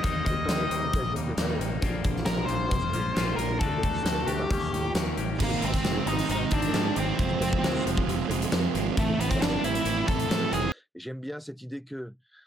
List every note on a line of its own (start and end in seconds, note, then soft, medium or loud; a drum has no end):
0.00 0.23 D#2 medium
0.00 0.93 D#3 medium
0.00 0.72 G3 medium
0.00 0.25 D#5 loud
0.00 kick loud
0.00 closed hi-hat medium
0.05 0.71 A#3 medium
0.05 0.69 D#4 loud
0.26 0.45 D#2 medium
0.26 1.12 D#5 medium
0.26 kick medium
0.26 closed hi-hat medium
0.48 0.67 D#2 medium
0.48 snare loud
0.48 closed hi-hat medium
0.70 0.89 D#2 medium
0.70 1.17 G3 medium
0.70 1.16 A#3 medium
0.70 1.14 D#4 medium
0.70 closed hi-hat medium
0.93 1.12 A#1 medium
0.93 kick loud
0.93 closed hi-hat medium
1.15 1.34 D#2 medium
1.15 1.36 G3 medium
1.15 1.37 A#3 medium
1.15 1.38 D#4 medium
1.15 closed hi-hat medium
1.37 1.56 D#2 medium
1.37 1.81 D#3 medium
1.37 1.60 G3 medium
1.37 1.60 A#3 medium
1.37 1.58 D#4 medium
1.37 snare loud
1.37 closed hi-hat medium
1.59 1.78 A1 medium
1.59 1.82 G3 medium
1.59 1.82 A#3 medium
1.59 1.81 D#4 medium
1.59 closed hi-hat medium
1.81 2.01 A#1 medium
1.81 2.71 A#2 medium
1.81 2.72 D3 medium
1.81 2.50 F3 medium
1.81 2.48 A#3 loud
1.81 2.47 F4 medium
1.81 kick loud
1.81 closed hi-hat medium
2.04 2.24 A#1 medium
2.04 kick medium
2.04 closed hi-hat medium
2.17 snare soft
2.26 2.46 A#1 medium
2.26 2.46 A#4 medium
2.26 snare loud
2.26 closed hi-hat medium
2.46 2.68 A#1 medium
2.46 2.93 A#3 medium
2.46 2.92 F4 medium
2.46 3.36 C5 loud
2.46 closed hi-hat medium
2.51 2.93 F3 medium
2.71 2.90 F1 medium
2.71 kick loud
2.71 closed hi-hat medium
2.93 3.12 A#1 medium
2.93 3.14 F3 medium
2.93 3.15 A#3 medium
2.93 3.16 F4 medium
2.93 closed hi-hat medium
3.14 3.35 A#1 medium
3.14 3.59 D3 medium
3.14 3.38 F3 medium
3.14 3.37 A#3 medium
3.14 3.35 F4 medium
3.14 snare loud
3.14 closed hi-hat medium
3.36 3.57 A#1 medium
3.36 3.60 F3 medium
3.36 3.60 A#3 medium
3.36 3.59 F4 medium
3.36 3.59 A#4 medium
3.36 closed hi-hat medium
3.59 3.80 D2 medium
3.59 4.49 D3 medium
3.59 4.28 A3 medium
3.59 4.27 D4 medium
3.59 4.25 F#4 loud
3.59 4.29 A4 medium
3.59 kick loud
3.59 closed hi-hat medium
3.83 4.02 D2 medium
3.83 kick medium
3.83 closed hi-hat medium
4.05 4.24 D2 medium
4.05 snare loud
4.05 closed hi-hat medium
4.26 4.46 D2 medium
4.26 4.50 A3 medium
4.26 4.49 D4 medium
4.26 4.48 F#4 medium
4.26 4.91 G4 medium
4.26 closed hi-hat medium
4.49 4.69 D#2 medium
4.49 4.94 D#3 medium
4.49 4.73 A#3 medium
4.49 4.72 C#4 medium
4.49 4.71 G4 loud
4.49 kick loud
4.49 closed hi-hat medium
4.72 4.92 D#2 medium
4.72 4.94 A#3 medium
4.72 4.95 C#4 medium
4.72 4.96 G4 medium
4.72 closed hi-hat medium
4.94 5.13 D#2 medium
4.94 5.39 D#3 medium
4.94 5.18 A#3 medium
4.94 5.17 C#4 medium
4.94 5.16 G4 medium
4.94 snare loud
4.94 closed hi-hat medium
5.17 5.36 A1 medium
5.17 5.40 A#3 medium
5.17 5.39 C#4 medium
5.17 5.39 G4 medium
5.17 closed hi-hat medium
5.38 5.55 G#1 medium
5.38 5.60 G#2 medium
5.38 6.52 G#2 medium
5.38 5.61 D#3 medium
5.38 5.61 G#3 loud
5.38 5.62 C4 medium
5.38 5.61 D#4 loud
5.38 kick loud
5.38 crash loud
5.43 5.62 A#3 medium
5.43 5.65 A#4 medium
5.61 5.77 G#1 medium
5.61 5.82 G#2 medium
5.61 5.83 D#3 medium
5.61 5.83 G#3 medium
5.61 6.05 G#3 medium
5.61 5.84 C4 medium
5.61 6.05 C4 medium
5.61 5.84 D#4 medium
5.61 closed hi-hat medium
5.67 6.08 C5 loud
5.74 kick medium
5.74 closed hi-hat medium
5.83 5.99 F1 medium
5.83 6.04 G#2 medium
5.83 6.04 D#3 medium
5.83 6.06 G#3 medium
5.83 6.06 C4 medium
5.83 6.52 C4 medium
5.83 6.05 D#4 loud
5.83 snare loud
5.83 closed hi-hat medium
6.05 6.21 G#1 medium
6.05 6.27 G#2 medium
6.05 6.28 D#3 medium
6.05 6.28 G#3 loud
6.05 6.74 G#3 medium
6.05 6.29 C4 medium
6.05 6.29 D#4 medium
6.05 6.28 D#4 medium
6.05 6.29 D#5 loud
6.05 closed hi-hat medium
6.19 snare soft
6.19 closed hi-hat medium
6.28 6.44 G#1 medium
6.28 6.49 G#2 medium
6.28 7.19 D#3 medium
6.28 6.49 D#3 medium
6.28 6.50 G#3 medium
6.28 6.51 C4 loud
6.28 6.51 D#4 loud
6.28 6.51 D#4 medium
6.28 6.54 D#5 loud
6.28 closed hi-hat medium
6.50 6.66 G#1 medium
6.50 6.71 G#2 medium
6.50 6.71 D#3 medium
6.50 6.71 G#3 medium
6.50 6.72 C4 medium
6.50 6.97 C4 medium
6.50 6.94 D4 medium
6.50 6.72 D#4 medium
6.50 6.99 D5 medium
6.50 kick medium
6.50 closed hi-hat medium
6.62 closed hi-hat medium
6.72 6.94 G#2 medium
6.72 6.88 G#2 medium
6.72 6.94 D#3 medium
6.72 6.95 G#3 loud
6.72 7.19 G#3 medium
6.72 6.96 C4 medium
6.72 6.96 D#4 loud
6.72 snare loud
6.72 closed hi-hat medium
6.95 7.11 G#1 medium
6.95 7.17 G#2 medium
6.95 7.17 D#3 medium
6.95 7.17 G#3 medium
6.95 7.18 C4 loud
6.95 7.64 C4 medium
6.95 7.83 C4 medium
6.95 7.18 D#4 loud
6.95 closed hi-hat medium
6.99 7.83 C5 medium
7.18 7.33 F1 medium
7.18 8.31 F2 medium
7.18 7.39 F3 loud
7.18 7.39 G#3 loud
7.18 7.40 C4 loud
7.18 7.39 F4 medium
7.18 kick loud
7.18 closed hi-hat medium
7.40 7.55 F1 medium
7.40 7.59 F3 medium
7.40 7.85 F3 medium
7.40 7.60 G#3 medium
7.40 7.61 C4 medium
7.40 7.61 F4 medium
7.40 closed hi-hat medium
7.53 kick medium
7.60 7.77 D2 medium
7.60 7.82 F3 medium
7.60 7.83 G#3 medium
7.60 8.30 G#3 medium
7.60 7.84 C4 medium
7.60 7.83 F4 loud
7.60 snare loud
7.60 closed hi-hat medium
7.83 8.00 F1 medium
7.83 8.03 F3 medium
7.83 8.52 F3 medium
7.83 8.04 G#3 medium
7.83 8.04 C4 medium
7.83 8.05 F4 medium
7.83 closed hi-hat medium
7.97 kick medium
8.05 8.22 F1 medium
8.05 8.27 F3 medium
8.05 8.28 G#3 medium
8.05 8.27 C4 loud
8.05 8.28 F4 loud
8.09 8.98 C3 medium
8.09 closed hi-hat medium
8.28 8.44 F1 medium
8.28 8.50 F3 medium
8.28 8.50 G#3 medium
8.28 8.74 G#3 medium
8.28 8.51 C4 medium
8.28 8.51 F4 medium
8.28 closed hi-hat medium
8.42 closed hi-hat medium
8.52 8.67 F2 medium
8.52 8.73 F3 medium
8.52 8.98 F3 medium
8.52 8.72 G#3 loud
8.52 8.73 C4 loud
8.52 8.74 F4 loud
8.52 snare loud
8.52 closed hi-hat medium
8.73 8.89 G#1 medium
8.73 8.96 F3 medium
8.73 8.95 G#3 medium
8.73 8.98 G#3 medium
8.73 8.96 C4 medium
8.73 8.96 F4 medium
8.73 closed hi-hat medium
8.96 9.12 A1 medium
8.96 9.17 A2 loud
8.96 9.19 E3 loud
8.96 9.18 A3 loud
8.96 9.19 A3 medium
8.96 9.19 C4 loud
8.96 9.19 E4 loud
8.96 9.21 A4 medium
8.96 kick loud
8.96 closed hi-hat medium
9.18 9.33 A1 medium
9.18 9.38 A2 medium
9.18 9.40 E3 medium
9.18 9.40 A3 medium
9.18 9.30 B3 medium
9.18 9.40 C4 loud
9.18 9.41 E4 medium
9.18 9.30 B4 loud
9.18 closed hi-hat medium
9.29 9.41 C4 medium
9.29 9.42 C5 medium
9.29 kick medium
9.29 closed hi-hat medium
9.39 9.56 G1 medium
9.39 9.61 A2 medium
9.39 9.62 E3 medium
9.39 9.62 A3 medium
9.39 9.62 C4 medium
9.39 9.63 D4 medium
9.39 9.63 E4 loud
9.39 9.65 D5 medium
9.39 snare loud
9.39 closed hi-hat medium
9.62 9.78 A1 medium
9.62 9.82 A2 medium
9.62 9.83 E3 medium
9.62 9.83 A3 medium
9.62 9.83 C4 loud
9.62 9.83 E4 loud
9.62 10.06 E4 medium
9.62 10.06 E5 loud
9.62 closed hi-hat medium
9.75 closed hi-hat medium
9.83 10.00 A1 loud
9.83 10.04 A2 medium
9.83 10.05 E3 medium
9.83 10.04 A3 loud
9.83 10.05 C4 loud
9.83 10.05 E4 loud
9.83 closed hi-hat medium
10.05 10.23 A1 medium
10.05 10.27 A2 medium
10.05 10.27 E3 medium
10.05 10.27 A3 medium
10.05 10.28 C4 medium
10.05 10.28 E4 medium
10.05 10.50 A4 medium
10.05 10.53 A5 loud
10.05 kick medium
10.05 closed hi-hat medium
10.20 closed hi-hat medium
10.28 10.50 A2 medium
10.28 10.45 A2 loud
10.28 10.50 E3 loud
10.28 10.49 A3 loud
10.28 10.51 C4 loud
10.28 10.50 E4 loud
10.28 snare loud
10.28 closed hi-hat medium
10.51 10.67 F1 medium
10.51 10.72 A2 medium
10.51 10.72 E3 medium
10.51 10.72 A3 medium
10.51 10.72 C4 medium
10.51 10.72 E4 loud
10.51 10.72 G#4 medium
10.51 10.72 G#5 loud
10.51 closed hi-hat medium